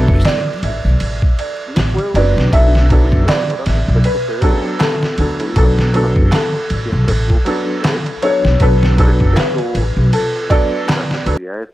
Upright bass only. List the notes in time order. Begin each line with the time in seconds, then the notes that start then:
0.09 F#1
0.63 A1
0.85 B1
1.01 A1
1.77 A1
2.14 F#1
2.36 B1
2.53 B1
3.12 F#1
3.66 A1
3.88 B1
5.18 D2
5.56 B1
6.16 F#1
6.70 A1
6.93 B1
7.08 A1
8.45 B1
8.61 B1
9.21 F#1
9.75 A1
9.96 B1
11.26 D2